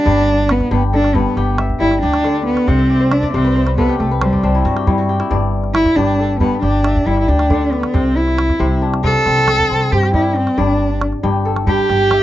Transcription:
0.00 0.10 C3 medium
0.00 0.10 G3 medium
0.00 1.20 C4 medium
0.00 0.52 D4 loud
0.00 0.71 G4 medium
0.00 0.28 A4 medium
0.05 0.59 G1 loud
0.05 0.70 G2 medium
0.05 1.17 D5 medium
0.05 calabash thump medium
0.49 0.72 B3 medium
0.49 calabash click medium
0.60 calabash thump soft
0.60 calabash click soft
0.71 1.24 G1 medium
0.71 1.14 G2 medium
0.71 0.82 B3 medium
0.71 1.36 G4 medium
0.93 1.17 D4 loud
0.93 2.25 A4 medium
1.04 calabash click soft
1.15 2.73 G2 medium
1.15 1.59 B3 medium
1.15 calabash thump medium
1.37 1.72 G1 medium
1.37 2.02 G4 medium
1.37 calabash click soft
1.58 2.62 E5 medium
1.58 calabash click medium
1.70 calabash thump soft
1.80 1.98 G1 medium
1.80 2.29 G3 medium
1.80 2.00 E4 loud
1.91 calabash click soft
2.02 2.56 D2 medium
2.02 2.43 D4 loud
2.02 2.74 G4 medium
2.14 calabash click medium
2.24 2.73 D3 medium
2.24 2.89 D5 medium
2.24 calabash click soft
2.46 2.69 B3 medium
2.57 calabash click soft
2.68 3.22 C2 medium
2.68 3.33 C3 medium
2.68 3.14 C4 loud
2.68 3.64 F#5 medium
2.68 calabash thump medium
2.68 calabash click soft
2.79 3.11 E5 medium
2.90 3.22 D5 medium
3.01 3.34 C5 medium
3.11 3.33 D4 medium
3.11 4.15 E5 medium
3.11 calabash click medium
3.23 4.32 D5 medium
3.23 calabash thump medium
3.34 3.87 C2 loud
3.34 3.77 C3 medium
3.34 3.74 C4 medium
3.34 3.55 C5 medium
3.44 3.67 B4 medium
3.56 4.17 C5 medium
3.56 calabash click soft
3.67 4.11 B4 medium
3.67 calabash click soft
3.78 5.36 C3 medium
3.78 3.98 B3 medium
3.78 4.00 A4 medium
3.78 calabash thump medium
3.78 calabash click soft
3.89 4.71 G4 medium
3.89 calabash click soft
3.99 4.35 C2 medium
3.99 4.09 A3 medium
3.99 5.32 A4 medium
3.99 calabash click soft
4.11 4.50 B4 medium
4.22 4.83 G3 medium
4.22 5.41 C5 medium
4.22 calabash click medium
4.33 5.30 D5 medium
4.33 calabash thump medium
4.43 4.61 C2 medium
4.43 6.24 C4 medium
4.43 6.12 D4 medium
4.43 calabash click soft
4.55 4.87 E4 medium
4.65 5.18 G2 loud
4.65 4.93 F#4 medium
4.65 calabash click soft
4.76 5.04 G4 medium
4.76 calabash click medium
4.87 5.36 G3 medium
4.87 5.19 E4 medium
4.87 calabash thump medium
4.98 5.37 F#4 medium
5.09 5.96 G4 medium
5.20 6.76 E4 medium
5.20 calabash click medium
5.31 5.84 G1 medium
5.31 5.96 G2 medium
5.31 6.41 D5 medium
5.31 calabash thump medium
5.64 calabash click soft
5.74 5.98 E4 loud
5.74 calabash click medium
5.86 calabash thump medium
5.86 calabash click soft
5.96 6.50 G1 loud
5.96 6.40 G2 medium
5.96 6.39 D4 loud
5.96 6.62 G4 medium
6.19 7.51 A4 medium
6.40 7.99 G2 medium
6.40 6.61 B3 medium
6.40 calabash thump medium
6.62 6.98 G1 medium
6.62 7.07 D4 medium
6.62 7.28 G4 medium
6.62 calabash click soft
6.84 7.88 E5 medium
6.84 calabash click medium
6.96 calabash thump medium
7.06 7.24 G1 medium
7.06 7.55 G3 medium
7.06 7.20 E4 loud
7.17 7.30 E4 medium
7.17 calabash click soft
7.28 7.82 D2 loud
7.28 7.73 D4 medium
7.28 8.70 G4 medium
7.39 calabash click medium
7.50 7.99 D3 medium
7.50 8.61 D5 medium
7.50 calabash thump medium
7.50 calabash click soft
7.72 7.96 B3 medium
7.72 calabash click soft
7.83 calabash click medium
7.94 8.47 C2 medium
7.94 8.58 C3 medium
7.94 8.18 C4 medium
7.94 calabash thump medium
8.16 8.82 E4 medium
8.28 calabash click soft
8.38 calabash click medium
8.49 calabash thump medium
8.49 calabash click soft
8.59 9.13 C2 loud
8.59 9.02 C3 medium
8.59 9.25 C4 medium
8.82 10.50 D4 medium
8.94 calabash click soft
9.04 10.63 C3 medium
9.04 9.94 A4 loud
9.04 calabash thump medium
9.26 9.62 C2 medium
9.26 9.69 C4 medium
9.26 calabash click soft
9.48 10.79 A4 medium
9.48 calabash click medium
9.59 calabash thump soft
9.70 9.88 C2 medium
9.70 9.92 C4 medium
9.81 calabash click soft
9.92 10.45 G2 loud
9.92 11.72 C4 medium
9.92 10.14 G4 loud
10.03 calabash click soft
10.14 10.63 G3 medium
10.14 10.38 E4 medium
10.14 11.23 G4 medium
10.14 calabash thump medium
10.14 calabash click soft
10.36 10.60 C4 medium
10.36 calabash click soft
10.47 calabash click soft
10.58 11.11 G1 medium
10.58 11.22 G2 medium
10.58 11.02 D4 medium
10.58 11.68 D5 medium
10.58 calabash thump medium
11.01 calabash click medium
11.12 calabash click soft
11.23 11.77 G1 medium
11.23 11.66 G2 medium
11.23 11.89 G4 medium
11.45 12.22 A4 medium
11.56 calabash click soft
11.67 12.22 G2 medium
11.67 12.22 G4 loud
11.67 calabash thump medium
11.89 12.22 G1 loud
11.89 12.22 G4 medium
11.89 calabash click soft
12.11 12.22 E5 medium
12.11 calabash click medium

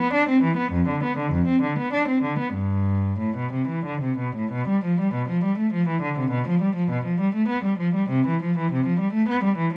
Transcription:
0.00 0.14 B3 medium
0.13 0.28 D4 medium
0.29 0.43 C4 medium
0.43 0.58 E3 medium
0.57 0.72 B3 medium
0.72 0.87 F2 medium
0.88 1.02 D3 soft
1.03 1.18 B3 medium
1.18 1.32 D3 medium
1.32 1.47 F2 medium
1.47 1.62 C4 medium
1.62 1.77 D3 soft
1.78 1.93 B3 medium
1.93 2.08 D4 medium
2.08 2.23 C4 soft
2.23 2.39 D3 soft
2.39 2.55 B3 soft
2.54 3.19 G2 medium
3.19 3.36 A2 soft
3.37 3.53 B2 soft
3.53 3.69 C3 soft
3.68 3.85 E3 soft
3.86 4.02 D3 soft
4.02 4.18 C3 soft
4.18 4.35 B2 soft
4.36 4.52 A2 soft
4.52 4.68 B2 medium
4.68 4.83 G3 soft
4.84 4.99 F3 soft
5.00 5.14 G3 medium
5.14 5.29 B2 soft
5.29 5.43 F3 soft
5.44 5.58 G3 soft
5.58 5.72 A3 soft
5.73 5.87 F3 medium
5.88 6.02 E3 soft
6.02 6.16 D3 soft
6.18 6.31 C3 soft
6.31 6.45 B2 medium
6.48 6.61 F3 soft
6.61 6.75 G3 soft
6.76 6.90 F3 medium
6.91 7.05 B2 soft
7.05 7.19 F3 soft
7.20 7.34 G3 soft
7.35 7.49 A3 medium
7.48 7.63 B3 medium
7.64 7.79 G3 soft
7.79 7.94 F3 medium
7.95 8.10 G3 soft
8.10 8.26 C3 medium
8.27 8.41 E3 soft
8.42 8.57 F3 medium
8.58 8.71 E3 medium
8.72 8.86 C3 medium
8.86 9.00 F3 soft
9.00 9.14 G3 soft
9.13 9.28 A3 medium
9.29 9.43 B3 medium
9.44 9.58 G3 medium
9.58 9.72 E3 medium

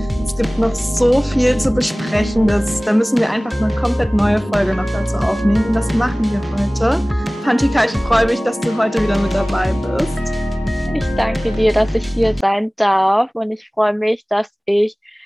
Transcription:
0.00 0.75 F1 loud
0.00 1.45 G#3 medium
0.00 2.45 G#3 medium
0.00 1.47 A#3 medium
0.00 1.48 D#4 medium
0.00 1.68 G4 medium
0.00 2.45 D#5 medium
0.00 2.45 G5 medium
0.00 7.90 C6 medium
0.10 kick loud
0.10 open hi-hat medium
0.28 closed hi-hat soft
0.44 snare loud
0.44 open hi-hat medium
0.63 snare soft
0.78 1.08 G#1 medium
0.78 open hi-hat medium
0.97 snare soft
1.12 1.77 G1 loud
1.12 open hi-hat medium
1.31 snare soft
1.45 1.61 G#3 medium
1.45 1.62 A#3 medium
1.45 1.62 D#4 medium
1.45 1.63 G#4 loud
1.45 open hi-hat medium
1.64 2.11 G#3 medium
1.64 2.11 A#3 medium
1.64 2.12 D#4 medium
1.64 2.12 G4 medium
1.64 kick medium
1.80 snare medium
1.80 open hi-hat medium
1.90 snare medium
1.90 open hi-hat medium
1.99 snare medium
1.99 open hi-hat medium
2.06 snare medium
2.06 open hi-hat medium
2.14 2.45 G#3 medium
2.14 2.45 A#3 medium
2.14 2.46 D#4 medium
2.14 2.46 G#4 loud
2.14 kick medium
2.14 open hi-hat medium
2.33 2.47 D#1 medium
2.47 2.79 A#1 loud
2.47 4.14 G#3 medium
2.47 4.15 C4 medium
2.47 7.91 G#4 medium
2.47 2.96 C5 loud
2.47 5.19 A#5 medium
2.47 kick loud
2.47 open hi-hat medium
2.51 4.17 C#4 medium
2.51 4.18 F4 medium
2.67 snare medium
2.82 open hi-hat medium
3.16 snare loud
3.16 open hi-hat medium
3.50 4.16 C#2 loud
3.50 3.98 C5 loud
3.50 open hi-hat medium
3.70 snare soft
3.85 open hi-hat loud
4.03 kick medium
4.18 4.49 G2 loud
4.18 5.17 G#3 medium
4.18 5.18 A#3 medium
4.18 kick medium
4.18 open hi-hat medium
4.23 5.19 C#4 medium
4.23 5.20 F4 medium
4.37 closed hi-hat soft
4.53 6.21 A#1 loud
4.53 snare loud
4.53 open hi-hat medium
4.73 5.17 C#5 medium
4.87 open hi-hat medium
5.06 closed hi-hat soft
5.20 6.87 G#3 medium
5.20 6.88 A#3 medium
5.20 5.53 C#5 medium
5.20 7.92 G#5 medium
5.20 kick loud
5.20 open hi-hat medium
5.24 6.89 C#4 medium
5.24 6.91 F4 medium
5.39 closed hi-hat soft
5.55 6.02 A#4 medium
5.55 kick loud
5.55 open hi-hat medium
5.73 closed hi-hat soft
5.89 snare loud
5.89 open hi-hat medium
6.08 snare soft
6.24 6.54 C#2 loud
6.24 open hi-hat medium
6.43 snare soft
6.58 7.23 C2 loud
6.58 open hi-hat medium
6.90 7.89 G#3 medium
6.90 7.90 C4 medium
6.90 open hi-hat medium
6.94 7.91 C#4 medium
6.94 7.93 F4 medium
7.10 7.41 G#4 medium
7.10 kick loud
7.26 snare loud
7.26 open hi-hat medium
7.45 7.90 A#4 medium
7.60 kick loud
7.60 open hi-hat medium
7.79 snare soft
7.92 8.25 D#1 loud
7.92 9.60 G3 medium
7.92 9.61 A#3 medium
7.92 12.41 F4 medium
7.92 8.41 C#5 loud
7.92 12.41 D#5 medium
7.92 12.41 G5 medium
7.92 12.41 A#5 medium
7.92 kick loud
7.92 open hi-hat medium
7.96 9.62 C#4 medium
7.96 9.63 F4 medium
8.13 snare medium
8.28 open hi-hat medium
8.62 snare loud
8.62 open hi-hat medium
8.96 9.62 G1 loud
8.96 9.44 C#5 loud
8.96 snare loud
8.96 open hi-hat medium
9.15 snare loud
9.15 open hi-hat medium
9.31 snare loud
9.31 open hi-hat medium
9.49 snare loud
9.49 open hi-hat medium
9.63 9.95 C2 loud
9.63 10.62 G3 medium
9.63 10.63 A#3 medium
9.63 kick loud
9.63 open hi-hat medium
9.67 10.64 C#4 medium
9.67 10.66 F4 medium
9.83 closed hi-hat soft
9.99 11.66 D#1 loud
9.99 snare loud
9.99 open hi-hat medium
10.17 10.62 D#5 loud
10.33 open hi-hat medium
10.52 closed hi-hat soft
10.65 12.33 G3 medium
10.65 12.34 A#3 medium
10.65 10.98 D#5 loud
10.65 kick loud
10.65 open hi-hat medium
10.70 12.35 C#4 medium
10.70 12.36 F4 medium
10.85 closed hi-hat soft
11.01 11.48 C5 medium
11.01 kick loud
11.01 open hi-hat medium
11.19 closed hi-hat soft
11.35 snare loud
11.35 open hi-hat medium
11.54 snare soft
11.69 11.99 G1 loud
11.69 open hi-hat medium
11.88 snare soft
12.03 12.41 F1 loud
12.03 open hi-hat loud
12.22 snare soft
12.35 12.41 G3 medium
12.35 12.41 A#3 medium
12.35 open hi-hat medium

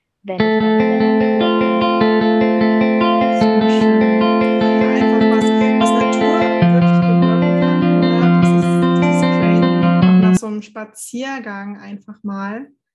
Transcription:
0.40 0.60 A3 medium
0.60 1.00 A3 medium
0.80 1.20 C4 soft
1.00 2.01 A3 soft
1.21 1.60 C4 medium
1.41 1.81 F4 medium
1.61 2.41 C4 soft
1.81 3.01 F4 medium
2.01 2.21 A3 medium
2.21 2.61 A3 medium
2.41 2.81 C4 soft
2.61 3.41 A3 soft
2.81 3.21 C4 medium
3.01 4.21 F4 medium
3.21 4.01 C4 medium
3.41 3.61 A3 medium
3.61 3.80 A3 medium
3.81 4.60 A3 medium
4.01 4.41 C4 soft
4.21 5.81 F4 medium
4.41 4.81 C4 medium
4.61 5.00 A3 medium
4.81 5.61 C4 medium
5.01 5.20 A3 medium
5.21 5.40 A3 medium
5.41 6.20 A3 medium
5.61 6.00 C4 medium
5.81 9.31 F4 medium
6.01 6.41 C4 medium
6.21 6.66 A3 soft
6.41 7.22 C4 medium
6.62 6.80 F3 medium
6.82 7.01 F3 medium
7.02 7.81 F3 medium
7.22 7.61 C4 soft
7.42 9.01 D4 medium
7.62 8.01 C4 soft
7.82 8.21 F3 soft
8.03 8.81 C4 medium
8.22 8.41 F3 medium
8.43 8.61 F3 medium
8.62 9.41 F3 medium
8.83 9.21 C4 medium
9.02 10.06 D4 medium
9.23 9.61 C4 medium
9.42 9.82 F3 soft
9.63 10.06 C4 soft
9.83 10.02 F3 medium
10.02 10.21 F#3 medium
10.23 10.37 F#3 medium

